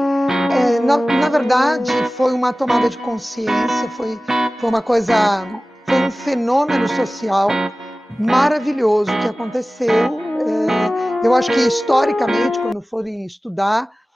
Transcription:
Already playing: C#4
0.28 F#3 C#4 F4 A#4
0.50 F#3 C#4 F4 A#4
0.69 A#3
1.08 F#3 C#4 F4 A#4
1.30 B3
1.88 B3 D#4 F#4 B4
2.68 B3 D#4 F#4 B4
3.47 B3 D#4 F#4 B4
3.68 B3 D#4 F#4 B4
4.28 B3 D#4 F#4 B4
5.08 F#3 C#4 F4 A#4
5.88 F#3 C#4 F4 A#4
6.69 F#3 C#4 F4 A#4
6.89 F#3 C#4 F4 A#4
7.48 F#3 C#4 F4 A#4
8.28 F#3 B3 D#4 G#4
9.07 F#3 B3 D#4 G#4
9.88 F#3 B3 D#4 G#4
10.22 F4
10.29 D#4
10.68 F#3 B3 D#4 F#4 G#4
11.09 F4
11.48 A#3 C#4 F4 A#4
11.83 A#4
11.89 G#4
12.27 A#3 C#4 F4 A#4

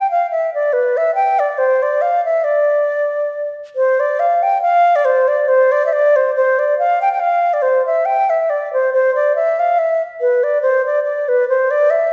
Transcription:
0.11 F5
0.31 E5
0.54 D5
0.73 B4
0.97 E5
1.15 G5
1.39 D5
1.58 C5
1.83 D5
2.02 F5
2.25 E5
2.44 D5
3.76 C5
4.00 D5
4.20 F5
4.43 G5
4.62 F5
4.96 D5
5.05 C5
5.28 D5
5.48 C5
5.72 D5
5.86 E5
5.93 D5
6.16 C5
6.36 C5
6.59 D5
6.79 F5
7.02 G5
7.12 G5
7.20 F5
7.53 D5
7.62 C5
7.86 E5
8.06 G5
8.30 E5
8.50 D5
8.73 C5
8.93 C5
9.15 D5
9.36 E5
9.59 F5
9.79 E5
10.21 B4
10.44 D5
10.62 C5
10.86 D5
11.04 D5
11.28 B4
11.49 C5
11.71 D5
11.90 E5

